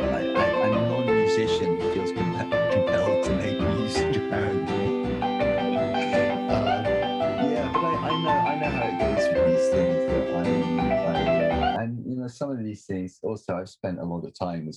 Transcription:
0.00 C2 G3 C4 E4 G4 D5
0.18 C4 E4 G4 C5, muted upright bass stroke
0.36 F1 F3 C4 F4 A4 D5
0.54 C4 F4 A4 C5, muted upright bass stroke
0.72 A1 F3 C4 F4 A4 D5
0.90 C4 F4 A4 C5, muted upright bass stroke
1.07 A1 F3 C4 F4 A4
1.24 C4 F4 A4, muted upright bass stroke
1.43 F1 F3 C4 F4 A4
1.61 C4 F4 A4, muted upright bass stroke
1.79 F1 F3 C4 F4 A4
1.98 C4 F4 A4, muted upright bass stroke
2.16 A1 F3 C4 F4 A4
2.33 C4 F4 A4, muted upright bass stroke
2.52 A1 F3 C4 F4 A4 D5
2.69 C4 F4 A4 C5, muted upright bass stroke
2.86 F1 F3 C4 F4 A4 D5
3.05 C4 F4 A4 C5, muted upright bass stroke
3.23 C2 C3 G3 C4 E4 G4 D5
3.41 C4 E4 G4 C5, muted upright bass stroke
3.59 E2 G3 C4 E4 G4 D5
3.77 C4 E4 G4 C5, muted upright bass stroke
3.95 E2 C3 G3 C4 E4 G4
4.13 C4 E4 G4, muted upright bass stroke
4.31 F1 G3 C4 E4 G4
4.49 C4 E4 G4, muted upright bass stroke
4.66 G1 G2 D3 G3 B3 D4 G4
4.85 G3 B3 D4 G4, muted upright bass stroke
5.03 B1 G3 B3 D4 G4
5.21 G3 B3 D4 G4 G5, muted upright bass stroke
5.40 B1 G2 D3 G3 B3 D4 G4 D5
5.58 G3 B3 D4 G4 G5, muted upright bass stroke
5.75 G1 G3 B3 D4 G4 E5
5.94 G3 B3 D4 G4 G5, muted upright bass stroke
6.12 G1 G2 D3 G3 B3 D4 G4 D5
6.30 G3 B3 D4 G4 G5, muted upright bass stroke
6.48 B1 G3 B3 D4 G4 E5
6.66 G3 B3 D4 G4 G5, muted upright bass stroke
6.85 B1 G2 D3 G3 B3 D4 G4 D5
7.02 G3 B3 D4 G4 G5, muted upright bass stroke
7.20 G1 G3 B3 D4 G4 E5
7.38 G3 B3 D4 G4 F5, muted upright bass stroke
7.55 F1 F3 C4 F4 A4
7.73 C4 F4 A4 C6, muted upright bass stroke
7.92 A1 F3 C4 F4 A4
8.10 C4 F4 A4 C6, muted upright bass stroke
8.28 A1 F3 C4 F4 A4 A5
8.45 C4 F4 A4 G5, muted upright bass stroke
8.63 B1 F3 C4 F4 A4 A5
8.81 C4 F4 A4 G5, muted upright bass stroke
8.99 C2 C3 G3 C4 E4 G4 E5
9.17 C4 E4 G4 D5, muted upright bass stroke
9.35 E2 G3 C4 E4 G4 C5
9.53 C4 E4 G4, muted upright bass stroke
9.72 E2 C3 G3 C4 E4 G4
9.89 C4 E4 G4, muted upright bass stroke
10.08 C2 G3 C4 E4 G4
10.26 C4 E4 G4, muted upright bass stroke
10.44 G1 G2 D3 G3 B3 D4 G4
10.61 G3 B3 D4 G4, muted upright bass stroke
10.79 B1 G3 B3 D4 G4 G5
10.91 E5
10.97 G3 B3 D4 G4, muted upright bass stroke
11.03 D5
11.15 B1 G2 D3 G3 B3 D4 G4 G5
11.26 E5
11.33 G3 B3 D4 G4, muted upright bass stroke
11.40 D5
11.51 D2 G3 B3 D4 G4 G5
11.63 G5
11.68 G3 B3 D4 G4, muted upright bass stroke

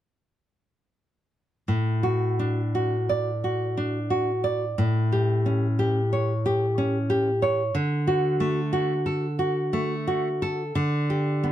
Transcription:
1.68 A2
2.03 F#4
2.39 D4
2.75 F#4
3.09 D5
3.44 F#4
3.77 D4
4.10 F#4
4.44 D5
4.78 A2
5.12 G4
5.46 C#4
5.79 G4
6.13 C#5
6.46 G4
6.78 C#4
7.10 G4
7.42 C#5
7.75 D3
8.07 F#4
8.40 A3
8.73 F#4
9.06 A4
9.39 F#4
9.73 A3
10.07 F#4
10.42 A4
10.75 D3
11.10 G4
11.44 B3

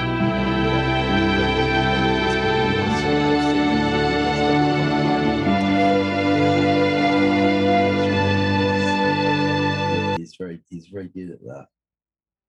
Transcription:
Already playing: B1 B2 E4 F#4 G4 B4
0.18 C2 C3 A4 G5
0.43 E4
0.63 A4
0.87 E4
1.09 G2
1.32 G4
1.54 A4
1.76 E4
1.99 G4
2.21 F#4
2.42 G4
2.64 G2
2.84 D2 D3 D4 F#5
3.08 D4
3.30 A4
3.51 D4
3.72 A2
3.94 F#4
4.15 A4
4.37 D4
4.60 F#4
4.82 E4
5.04 F#4
5.25 A2
5.45 G1 G2 B4 F5
5.68 D4
5.90 B4
6.12 D4
6.33 D3
6.54 F4
6.76 B4
6.98 D4
7.21 F4
7.43 E4
7.66 F4
7.87 D3
8.10 G2 D4 A5
8.34 D4
8.56 B4
8.80 D4
9.03 D3
9.26 A4
9.49 B4
9.71 D4
9.94 A4

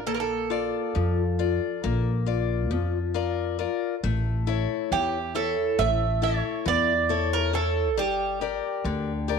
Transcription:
0.07 A#1 A#3 A4
0.14 A#4
0.20 A4
0.50 F4 D5
0.95 F2 F3
1.39 F4 D5
1.84 A#1 A#3
2.26 F4 D5
2.71 F2 F3
3.14 F4 A#4 D5
3.59 F4 A#4 D5
4.03 A1 A3
4.47 E4 A4 C#5
4.92 E2 E3 G4
5.35 E4 A4 C#5
5.79 A1 A3 E5
6.22 E4 A4 C#5 E5
6.66 E2 E3 D5
7.09 E4 A4 C#5
7.33 A#4
7.53 E4 A4 C#5
7.97 G1 G3 G4
8.41 G4 A#4 D5
8.84 D2 D3
9.28 G4 A#4 D5

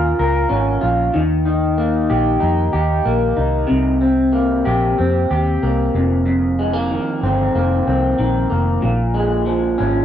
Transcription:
Already playing: D#2 A#2 C#4 F4 A#4
0.19 C#2 A#4
0.49 G#1 C#4
0.81 A#1 F4
1.14 D#2 D#3
1.46 D#4
1.78 A#3
2.10 A#1 G4
2.40 F2 D#4
2.73 D#2 G4
3.05 A#1 A#3
3.37 C2 D#4
3.67 C2 C3
4.01 C4
4.33 A#3
4.65 A#1 G4
4.98 F2 C4
5.31 D#2 G4
5.63 C2 A#3
5.95 F1 F2
6.26 F2
6.59 G#3
6.73 A#3
6.91 D#3
7.23 G1 C4
7.55 F1 A#3
7.87 C2 C4
8.19 A#1 D#3
8.50 F1 A#3
8.82 A#1 A#2
9.14 G#3
9.46 F3
9.78 G#1 C#4

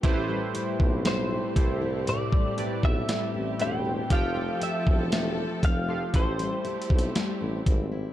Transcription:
Already playing: G3 B3 F4 A4
0.03 A1 A2 A3 C4 E4 G4 B4 C5, kick, closed hi-hat
0.29 G3
0.54 E4, closed hi-hat
0.80 B1 C4, kick
1.05 G3 C5, snare, closed hi-hat
1.31 E4
1.56 C2 A3 C4 E4 G4 A4 C5, kick, closed hi-hat
1.81 E4
2.07 A2 D5, closed hi-hat
2.32 G3, kick
2.57 B1 A3 E4 G4 B4 D5, closed hi-hat
2.83 B1 C4 E5, kick
3.09 G3, snare, closed hi-hat
3.34 A1 E4
3.59 E1 A3 C4 E4 G4 B4 C5 G5, closed hi-hat
3.85 E4
4.10 F1 F3 C4 F4 G4 A4 F5 G5, kick, closed hi-hat
4.36 A3
4.61 G4 E5, closed hi-hat
4.87 E1 E4, kick
5.12 A3, snare, closed hi-hat
5.37 G4
5.63 F1 F5, kick, closed hi-hat
5.88 F3 F4 G4 A4 F5
6.13 A1 A3 C4 E4 G4 A4 C5, kick, closed hi-hat
6.39 G3, closed hi-hat
6.65 B1 E4, closed hi-hat
6.82 closed hi-hat
6.90 B1 C4, kick
6.99 closed hi-hat
7.15 G3, snare, closed hi-hat
7.41 A1 E4
7.66 G#1 C4, kick, closed hi-hat
7.92 E4

